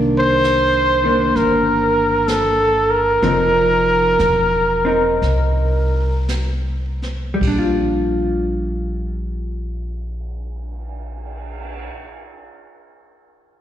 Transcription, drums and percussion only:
0, 0, Header, 1, 3, 480
1, 0, Start_track
1, 0, Key_signature, -2, "major"
1, 0, Tempo, 904977
1, 716, Tempo, 936037
1, 1675, Time_signature, 4, 2, 24, 8
1, 1676, Tempo, 1000000
1, 2636, Tempo, 1071429
1, 3116, Tempo, 1129944
1, 3596, Tempo, 1160542
1, 6151, End_track
2, 0, Start_track
2, 0, Title_t, "Cymbal swell"
2, 3913, Note_on_c, 9, 59, 37
2, 5415, Note_off_c, 9, 59, 0
2, 6151, End_track
3, 0, Start_track
3, 0, Title_t, "Drums"
3, 233, Note_on_c, 9, 38, 40
3, 233, Note_on_c, 9, 44, 48
3, 286, Note_off_c, 9, 38, 0
3, 286, Note_off_c, 9, 44, 0
3, 719, Note_on_c, 9, 25, 33
3, 719, Note_on_c, 9, 38, 27
3, 770, Note_off_c, 9, 38, 0
3, 1192, Note_on_c, 9, 38, 40
3, 1192, Note_on_c, 9, 44, 40
3, 1244, Note_off_c, 9, 38, 0
3, 1244, Note_off_c, 9, 44, 0
3, 1677, Note_off_c, 9, 25, 0
3, 1677, Note_on_c, 9, 25, 30
3, 1677, Note_on_c, 9, 38, 26
3, 1725, Note_off_c, 9, 38, 0
3, 2141, Note_on_c, 9, 38, 36
3, 2141, Note_on_c, 9, 44, 41
3, 2189, Note_off_c, 9, 38, 0
3, 2189, Note_off_c, 9, 44, 0
3, 2636, Note_off_c, 9, 25, 0
3, 2636, Note_on_c, 9, 25, 29
3, 2636, Note_on_c, 9, 38, 27
3, 2681, Note_off_c, 9, 38, 0
3, 3113, Note_on_c, 9, 38, 39
3, 3113, Note_on_c, 9, 44, 49
3, 3155, Note_off_c, 9, 38, 0
3, 3155, Note_off_c, 9, 44, 0
3, 3426, Note_on_c, 9, 38, 23
3, 3469, Note_off_c, 9, 38, 0
3, 3591, Note_on_c, 9, 36, 45
3, 3596, Note_on_c, 9, 49, 50
3, 3632, Note_off_c, 9, 36, 0
3, 3637, Note_off_c, 9, 49, 0
3, 3977, Note_off_c, 9, 25, 0
3, 6151, End_track
0, 0, End_of_file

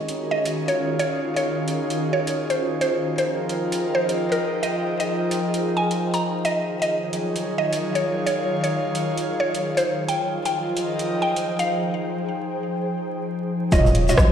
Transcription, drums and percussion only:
0, 0, Header, 1, 2, 480
1, 0, Start_track
1, 0, Tempo, 454545
1, 1051, Time_signature, 4, 2, 24, 8
1, 15120, End_track
2, 0, Start_track
2, 0, Title_t, "Drums"
2, 89, Note_on_c, 9, 42, 64
2, 195, Note_off_c, 9, 42, 0
2, 480, Note_on_c, 9, 42, 61
2, 586, Note_off_c, 9, 42, 0
2, 720, Note_on_c, 9, 42, 51
2, 825, Note_off_c, 9, 42, 0
2, 1050, Note_on_c, 9, 42, 64
2, 1155, Note_off_c, 9, 42, 0
2, 1441, Note_on_c, 9, 42, 61
2, 1546, Note_off_c, 9, 42, 0
2, 1770, Note_on_c, 9, 42, 60
2, 1876, Note_off_c, 9, 42, 0
2, 2009, Note_on_c, 9, 42, 61
2, 2115, Note_off_c, 9, 42, 0
2, 2400, Note_on_c, 9, 42, 60
2, 2505, Note_off_c, 9, 42, 0
2, 2641, Note_on_c, 9, 42, 50
2, 2747, Note_off_c, 9, 42, 0
2, 2969, Note_on_c, 9, 42, 63
2, 3075, Note_off_c, 9, 42, 0
2, 3359, Note_on_c, 9, 42, 61
2, 3465, Note_off_c, 9, 42, 0
2, 3689, Note_on_c, 9, 42, 61
2, 3795, Note_off_c, 9, 42, 0
2, 3930, Note_on_c, 9, 42, 62
2, 4036, Note_off_c, 9, 42, 0
2, 4320, Note_on_c, 9, 42, 60
2, 4426, Note_off_c, 9, 42, 0
2, 4561, Note_on_c, 9, 42, 48
2, 4667, Note_off_c, 9, 42, 0
2, 4890, Note_on_c, 9, 42, 63
2, 4995, Note_off_c, 9, 42, 0
2, 5279, Note_on_c, 9, 42, 62
2, 5385, Note_off_c, 9, 42, 0
2, 5609, Note_on_c, 9, 42, 62
2, 5715, Note_off_c, 9, 42, 0
2, 5850, Note_on_c, 9, 42, 62
2, 5955, Note_off_c, 9, 42, 0
2, 6240, Note_on_c, 9, 42, 60
2, 6346, Note_off_c, 9, 42, 0
2, 6480, Note_on_c, 9, 42, 49
2, 6586, Note_off_c, 9, 42, 0
2, 6809, Note_on_c, 9, 42, 65
2, 6915, Note_off_c, 9, 42, 0
2, 7200, Note_on_c, 9, 42, 65
2, 7305, Note_off_c, 9, 42, 0
2, 7529, Note_on_c, 9, 42, 65
2, 7635, Note_off_c, 9, 42, 0
2, 7769, Note_on_c, 9, 42, 64
2, 7874, Note_off_c, 9, 42, 0
2, 8159, Note_on_c, 9, 42, 63
2, 8264, Note_off_c, 9, 42, 0
2, 8399, Note_on_c, 9, 42, 51
2, 8505, Note_off_c, 9, 42, 0
2, 8730, Note_on_c, 9, 42, 67
2, 8835, Note_off_c, 9, 42, 0
2, 9121, Note_on_c, 9, 42, 64
2, 9227, Note_off_c, 9, 42, 0
2, 9450, Note_on_c, 9, 42, 66
2, 9556, Note_off_c, 9, 42, 0
2, 9689, Note_on_c, 9, 42, 66
2, 9795, Note_off_c, 9, 42, 0
2, 10080, Note_on_c, 9, 42, 66
2, 10186, Note_off_c, 9, 42, 0
2, 10320, Note_on_c, 9, 42, 53
2, 10426, Note_off_c, 9, 42, 0
2, 10650, Note_on_c, 9, 42, 68
2, 10755, Note_off_c, 9, 42, 0
2, 11039, Note_on_c, 9, 42, 67
2, 11145, Note_off_c, 9, 42, 0
2, 11369, Note_on_c, 9, 42, 67
2, 11474, Note_off_c, 9, 42, 0
2, 11609, Note_on_c, 9, 42, 66
2, 11715, Note_off_c, 9, 42, 0
2, 12001, Note_on_c, 9, 42, 67
2, 12106, Note_off_c, 9, 42, 0
2, 12241, Note_on_c, 9, 42, 54
2, 12347, Note_off_c, 9, 42, 0
2, 14489, Note_on_c, 9, 36, 120
2, 14489, Note_on_c, 9, 42, 70
2, 14493, Note_on_c, 9, 82, 68
2, 14595, Note_off_c, 9, 36, 0
2, 14595, Note_off_c, 9, 42, 0
2, 14598, Note_off_c, 9, 82, 0
2, 14641, Note_on_c, 9, 82, 43
2, 14729, Note_on_c, 9, 42, 108
2, 14746, Note_off_c, 9, 82, 0
2, 14835, Note_off_c, 9, 42, 0
2, 14875, Note_on_c, 9, 82, 74
2, 14880, Note_on_c, 9, 42, 66
2, 14968, Note_on_c, 9, 37, 123
2, 14969, Note_on_c, 9, 36, 118
2, 14975, Note_off_c, 9, 82, 0
2, 14975, Note_on_c, 9, 82, 66
2, 14986, Note_off_c, 9, 42, 0
2, 15074, Note_off_c, 9, 36, 0
2, 15074, Note_off_c, 9, 37, 0
2, 15081, Note_off_c, 9, 82, 0
2, 15120, End_track
0, 0, End_of_file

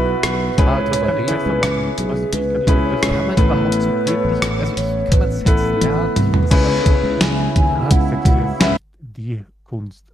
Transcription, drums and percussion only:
0, 0, Header, 1, 2, 480
1, 0, Start_track
1, 0, Tempo, 697674
1, 640, Time_signature, 4, 2, 24, 8
1, 6037, End_track
2, 0, Start_track
2, 0, Title_t, "Drums"
2, 160, Note_on_c, 9, 42, 92
2, 161, Note_on_c, 9, 37, 102
2, 229, Note_off_c, 9, 42, 0
2, 230, Note_off_c, 9, 37, 0
2, 399, Note_on_c, 9, 36, 93
2, 399, Note_on_c, 9, 42, 62
2, 468, Note_off_c, 9, 36, 0
2, 468, Note_off_c, 9, 42, 0
2, 641, Note_on_c, 9, 42, 74
2, 709, Note_off_c, 9, 42, 0
2, 880, Note_on_c, 9, 42, 66
2, 948, Note_off_c, 9, 42, 0
2, 1120, Note_on_c, 9, 42, 85
2, 1121, Note_on_c, 9, 37, 107
2, 1189, Note_off_c, 9, 37, 0
2, 1189, Note_off_c, 9, 42, 0
2, 1360, Note_on_c, 9, 42, 59
2, 1429, Note_off_c, 9, 42, 0
2, 1600, Note_on_c, 9, 42, 92
2, 1669, Note_off_c, 9, 42, 0
2, 1838, Note_on_c, 9, 36, 75
2, 1842, Note_on_c, 9, 42, 69
2, 1907, Note_off_c, 9, 36, 0
2, 1911, Note_off_c, 9, 42, 0
2, 2082, Note_on_c, 9, 42, 89
2, 2083, Note_on_c, 9, 37, 101
2, 2151, Note_off_c, 9, 37, 0
2, 2151, Note_off_c, 9, 42, 0
2, 2320, Note_on_c, 9, 36, 91
2, 2321, Note_on_c, 9, 42, 58
2, 2389, Note_off_c, 9, 36, 0
2, 2390, Note_off_c, 9, 42, 0
2, 2561, Note_on_c, 9, 42, 72
2, 2629, Note_off_c, 9, 42, 0
2, 2800, Note_on_c, 9, 42, 66
2, 2869, Note_off_c, 9, 42, 0
2, 3042, Note_on_c, 9, 37, 103
2, 3042, Note_on_c, 9, 42, 81
2, 3111, Note_off_c, 9, 37, 0
2, 3111, Note_off_c, 9, 42, 0
2, 3283, Note_on_c, 9, 42, 58
2, 3352, Note_off_c, 9, 42, 0
2, 3521, Note_on_c, 9, 42, 95
2, 3522, Note_on_c, 9, 36, 86
2, 3590, Note_off_c, 9, 42, 0
2, 3591, Note_off_c, 9, 36, 0
2, 3758, Note_on_c, 9, 36, 78
2, 3762, Note_on_c, 9, 42, 71
2, 3827, Note_off_c, 9, 36, 0
2, 3831, Note_off_c, 9, 42, 0
2, 4000, Note_on_c, 9, 48, 52
2, 4001, Note_on_c, 9, 42, 87
2, 4069, Note_off_c, 9, 48, 0
2, 4070, Note_off_c, 9, 42, 0
2, 4240, Note_on_c, 9, 42, 58
2, 4240, Note_on_c, 9, 45, 75
2, 4309, Note_off_c, 9, 42, 0
2, 4309, Note_off_c, 9, 45, 0
2, 4361, Note_on_c, 9, 43, 79
2, 4429, Note_off_c, 9, 43, 0
2, 4480, Note_on_c, 9, 36, 104
2, 4481, Note_on_c, 9, 42, 75
2, 4481, Note_on_c, 9, 49, 83
2, 4549, Note_off_c, 9, 36, 0
2, 4550, Note_off_c, 9, 42, 0
2, 4550, Note_off_c, 9, 49, 0
2, 4720, Note_on_c, 9, 36, 87
2, 4720, Note_on_c, 9, 42, 65
2, 4788, Note_off_c, 9, 36, 0
2, 4788, Note_off_c, 9, 42, 0
2, 4959, Note_on_c, 9, 38, 111
2, 4959, Note_on_c, 9, 42, 84
2, 5028, Note_off_c, 9, 38, 0
2, 5028, Note_off_c, 9, 42, 0
2, 5200, Note_on_c, 9, 36, 86
2, 5200, Note_on_c, 9, 42, 60
2, 5269, Note_off_c, 9, 36, 0
2, 5269, Note_off_c, 9, 42, 0
2, 5440, Note_on_c, 9, 42, 90
2, 5441, Note_on_c, 9, 36, 85
2, 5509, Note_off_c, 9, 42, 0
2, 5510, Note_off_c, 9, 36, 0
2, 5677, Note_on_c, 9, 36, 83
2, 5681, Note_on_c, 9, 42, 72
2, 5746, Note_off_c, 9, 36, 0
2, 5750, Note_off_c, 9, 42, 0
2, 5921, Note_on_c, 9, 38, 101
2, 5921, Note_on_c, 9, 42, 90
2, 5990, Note_off_c, 9, 38, 0
2, 5990, Note_off_c, 9, 42, 0
2, 6037, End_track
0, 0, End_of_file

